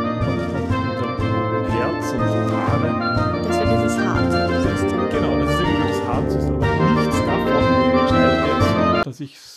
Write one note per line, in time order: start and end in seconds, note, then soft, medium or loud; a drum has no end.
0.00 0.12 A#2 medium
0.00 0.09 A#3 medium
0.00 0.17 D4 medium
0.00 0.10 D4 medium
0.00 0.22 D#4 medium
0.00 0.09 F4 medium
0.00 0.20 C5 medium
0.00 0.11 D#5 loud
0.04 0.23 D#6 loud
0.20 0.61 F2 medium
0.20 0.66 A#3 medium
0.20 0.36 D4 medium
0.20 0.29 A#4 medium
0.20 0.36 D5 medium
0.20 0.37 D6 loud
0.20 concert bass drum medium
0.20 snare medium
0.37 0.43 A#3 medium
0.37 0.44 D4 medium
0.37 0.43 D4 medium
0.37 0.43 F4 medium
0.37 0.52 A#4 medium
0.37 0.45 D5 medium
0.37 0.44 D6 medium
0.53 0.68 A#3 medium
0.53 0.60 A#3 medium
0.53 0.60 D4 medium
0.53 0.59 F4 medium
0.53 0.70 G4 medium
0.53 0.61 A#4 medium
0.53 0.60 A#5 medium
0.69 1.07 A2 medium
0.69 1.00 C4 medium
0.69 1.19 C4 medium
0.69 1.03 A4 medium
0.69 1.01 C5 loud
0.69 1.05 C6 medium
0.69 concert bass drum medium
0.69 snare medium
0.69 crash soft
0.87 0.93 C4 medium
0.87 0.93 D#4 medium
0.87 0.93 F4 medium
1.03 1.09 C4 medium
1.03 1.11 D4 medium
1.03 1.09 D#4 medium
1.03 1.09 F4 medium
1.03 1.19 A#4 medium
1.03 1.10 D5 loud
1.03 1.20 D6 loud
1.18 1.60 A2 medium
1.18 1.51 C4 medium
1.18 1.65 D#4 medium
1.18 1.50 A4 medium
1.18 1.50 C5 loud
1.18 1.50 C6 medium
1.18 concert bass drum medium
1.18 snare medium
1.36 1.42 C4 medium
1.36 1.42 D#4 medium
1.36 1.42 F4 medium
1.52 1.58 C4 medium
1.52 1.68 C4 medium
1.52 1.58 D#4 medium
1.52 1.58 F4 medium
1.52 1.68 A4 medium
1.52 1.67 C5 loud
1.52 1.60 C6 medium
1.68 2.10 A2 medium
1.68 2.00 A3 medium
1.68 2.18 D4 medium
1.68 2.00 F4 medium
1.68 1.99 A4 loud
1.68 2.00 A5 medium
1.68 concert bass drum medium
1.68 snare medium
1.86 1.91 C4 medium
1.86 1.91 D#4 medium
1.86 1.92 F4 medium
2.02 2.08 C4 medium
2.02 2.18 C4 medium
2.02 2.08 D#4 medium
2.02 2.08 F4 medium
2.02 2.18 A4 medium
2.02 2.18 C5 loud
2.02 2.08 C6 medium
2.17 2.59 A2 loud
2.17 3.17 C4 loud
2.17 2.49 D#4 loud
2.17 2.49 C5 medium
2.17 2.49 D#5 loud
2.17 2.52 D#6 loud
2.17 concert bass drum medium
2.17 snare medium
2.34 2.40 C4 medium
2.34 2.40 D#4 medium
2.34 2.40 F4 medium
2.51 2.66 C4 medium
2.51 2.57 C4 medium
2.51 2.57 D#4 medium
2.51 2.57 F4 medium
2.51 2.66 A4 medium
2.51 2.66 C5 loud
2.51 2.68 C6 medium
2.67 3.08 A#2 medium
2.67 2.82 D4 loud
2.67 2.75 A#4 loud
2.67 2.84 D5 loud
2.67 2.85 D6 loud
2.67 concert bass drum loud
2.67 snare medium
2.67 crash soft
2.83 2.90 A#3 medium
2.83 2.90 D4 medium
2.83 2.98 D#4 medium
2.83 2.90 F4 medium
2.83 2.91 C5 medium
2.83 2.99 D#5 loud
2.83 3.00 D#6 medium
3.00 3.06 A#3 medium
3.00 3.06 D4 medium
3.00 3.15 F4 medium
3.00 3.06 F4 medium
3.00 3.07 D5 medium
3.00 3.08 F5 loud
3.00 3.19 F6 loud
3.16 3.58 F2 medium
3.16 3.66 A#3 medium
3.16 3.32 D#4 loud
3.16 3.24 C5 medium
3.16 3.32 D#5 loud
3.16 3.32 D#6 loud
3.16 concert bass drum medium
3.16 snare medium
3.32 3.39 A#3 medium
3.32 3.48 D4 medium
3.32 3.39 D4 medium
3.32 3.39 F4 medium
3.32 3.41 A#4 medium
3.32 3.40 D5 medium
3.32 3.48 D6 loud
3.49 3.56 A#3 medium
3.49 3.56 D4 medium
3.49 3.84 F4 loud
3.49 3.56 F4 medium
3.49 3.85 D5 loud
3.49 3.95 F5 loud
3.49 3.76 F6 loud
3.65 4.07 A#2 medium
3.65 4.12 D4 medium
3.65 concert bass drum medium
3.65 snare medium
3.83 3.89 A#3 medium
3.83 3.89 D4 medium
3.83 3.89 F4 medium
3.98 4.05 A#3 medium
3.98 4.05 D4 medium
3.98 4.05 F4 medium
3.98 4.05 G4 medium
3.98 4.06 D#5 loud
3.98 4.06 G5 loud
3.98 4.04 G6 loud
4.14 4.56 F2 loud
4.14 4.61 C4 loud
4.14 4.30 F4 loud
4.14 4.22 D5 loud
4.14 4.22 F5 loud
4.14 4.22 F6 loud
4.14 concert bass drum medium
4.14 snare medium
4.31 4.39 A#3 medium
4.31 4.39 D4 medium
4.31 4.47 F4 medium
4.31 4.38 F4 medium
4.31 4.40 D5 loud
4.31 4.47 F5 loud
4.31 4.47 F6 loud
4.48 4.54 A#3 medium
4.48 4.63 C4 loud
4.48 4.54 D4 medium
4.48 4.54 F4 medium
4.48 4.64 A4 medium
4.48 4.64 C5 loud
4.48 4.55 C6 loud
4.64 5.05 G2 medium
4.64 5.46 A#3 loud
4.64 4.95 D4 medium
4.64 4.96 A#4 medium
4.64 4.97 D5 loud
4.64 4.96 D6 medium
4.64 concert bass drum loud
4.64 snare medium
4.64 crash soft
4.81 4.87 A#3 medium
4.81 4.87 D4 medium
4.81 4.87 G4 medium
4.97 5.03 A#3 medium
4.97 5.03 D4 medium
4.97 5.05 D#4 loud
4.97 5.03 G4 medium
4.97 5.13 C5 loud
4.97 5.13 D#5 loud
4.97 5.04 D#6 loud
5.13 5.55 D2 medium
5.13 5.45 D4 loud
5.13 5.45 A#4 loud
5.13 5.46 D5 loud
5.13 5.45 D6 loud
5.13 concert bass drum medium
5.13 snare medium
5.30 5.36 A#3 medium
5.30 5.36 D4 medium
5.30 5.36 G4 medium
5.46 5.53 A#3 medium
5.46 5.62 D4 loud
5.46 5.53 D4 medium
5.46 5.53 G4 medium
5.46 5.63 A#4 medium
5.46 5.62 D5 loud
5.46 5.53 D6 loud
5.63 6.05 G2 medium
5.63 5.94 A#3 medium
5.63 6.09 D4 loud
5.63 5.96 G4 medium
5.63 5.95 A#4 loud
5.63 5.95 A#5 loud
5.63 concert bass drum medium
5.63 snare medium
5.80 5.86 A#3 medium
5.80 5.86 D4 medium
5.80 5.86 G4 medium
5.96 6.02 A#3 medium
5.96 6.02 D4 medium
5.96 6.02 G4 medium
6.13 6.54 D2 loud
6.13 6.62 C4 loud
6.13 concert bass drum loud
6.13 snare medium
6.29 6.35 A#3 medium
6.29 6.35 D4 medium
6.29 6.35 G4 medium
6.45 6.51 A#3 medium
6.45 6.51 D4 medium
6.45 6.51 G4 medium
6.62 7.04 D#2 loud
6.62 7.08 A#3 loud
6.62 6.70 A#3 loud
6.62 6.70 G4 loud
6.62 6.78 A#4 loud
6.62 6.68 A#5 loud
6.62 concert bass drum loud
6.62 snare medium
6.62 crash medium
6.77 6.84 A#3 medium
6.77 6.87 C4 loud
6.77 6.84 D#4 medium
6.77 6.84 G4 medium
6.77 6.87 A4 medium
6.77 6.94 C5 loud
6.77 6.94 C6 loud
6.95 7.01 A#3 medium
6.95 7.04 D4 loud
6.95 7.01 D#4 medium
6.95 7.01 G4 medium
6.95 7.03 A#4 loud
6.95 7.03 D5 loud
6.95 7.11 D6 loud
7.12 7.53 A#1 loud
7.12 7.20 C4 loud
7.12 7.58 D#4 loud
7.12 7.20 A4 loud
7.12 7.20 C5 loud
7.12 7.30 C6 loud
7.12 concert bass drum medium
7.12 snare medium
7.28 7.34 A#3 medium
7.28 7.44 A#3 loud
7.28 7.34 D#4 medium
7.28 7.35 G4 loud
7.28 7.34 G4 medium
7.28 7.36 A#4 loud
7.28 7.46 A#5 loud
7.44 7.50 A#3 medium
7.44 7.97 C4 loud
7.44 7.50 D#4 medium
7.44 7.50 G4 medium
7.44 7.91 A4 loud
7.44 7.91 C5 loud
7.44 7.95 C6 loud
7.61 8.02 E2 loud
7.61 8.56 C4 loud
7.61 concert bass drum loud
7.61 snare medium
7.76 7.83 A#3 medium
7.76 7.83 C4 loud
7.76 7.83 G4 medium
7.93 7.99 A#3 medium
7.93 8.00 C4 medium
7.93 8.12 D4 loud
7.93 7.99 G4 medium
7.93 8.11 A#4 loud
7.93 8.03 D5 loud
7.93 8.09 D6 loud
8.10 8.52 E2 loud
8.10 8.44 E4 loud
8.10 8.41 C5 loud
8.10 8.42 E5 loud
8.10 8.45 E6 loud
8.10 concert bass drum medium
8.10 snare medium
8.26 8.33 A#3 loud
8.26 8.32 C4 medium
8.26 8.33 G4 medium
8.43 8.50 A#3 loud
8.43 8.50 C4 medium
8.43 8.52 C4 loud
8.43 8.50 G4 medium
8.43 8.59 A4 loud
8.43 8.61 C5 loud
8.43 8.59 C6 loud
8.59 8.97 F2 loud
8.59 9.03 A3 loud
8.59 8.67 D4 loud
8.59 8.68 A#4 loud
8.59 8.76 D5 loud
8.59 8.65 D6 loud
8.59 concert bass drum loud
8.59 snare medium
8.59 crash soft
8.76 8.82 A3 loud
8.76 8.82 C4 medium
8.76 8.82 D#4 loud
8.76 8.84 D#4 loud
8.76 8.84 C5 loud
8.76 8.93 D#5 loud
8.76 8.94 D#6 loud
8.92 8.99 A3 medium
8.92 8.98 C4 medium
8.92 8.99 D#4 medium
8.92 9.03 F4 loud
8.92 9.03 D5 loud
8.92 9.01 F5 loud
8.92 9.03 F6 loud